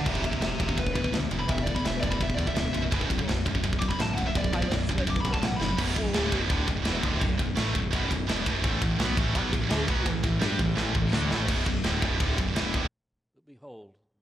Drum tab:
CC |x---------------|----------------|----------------|----------------|
RD |--x-x-x-x-x-x-x-|x-x-x-x-x-x-x-x-|x-x-x-x-x-x-x-x-|x-x-x-x-x-x-x---|
SD |----o-------o---|----o-------o---|----o-------o---|----o-------o-o-|
BD |oooo--oooooo----|oooo--oooooo----|oooo--oooooo----|oooo--oooooo----|

CC |x---------------|----------------|----------------|----------------|
RD |--x-x-x-x-x-x-x-|x-x-x-x-x-x-x-x-|x-x-x-x-x-x-x-x-|x-x-x-x---------|
SD |----o-------o---|----o-------o---|----o-------o---|----o---o---o-o-|
BD |o-o---o-o-o---o-|o-o---o-o-o---o-|o-o---o-o-o---o-|o-o---o---o-----|

CC |x---------------|
RD |x-x-x-x-x-x-x-x-|
SD |----o-------o---|
BD |o-o---o-o-o---o-|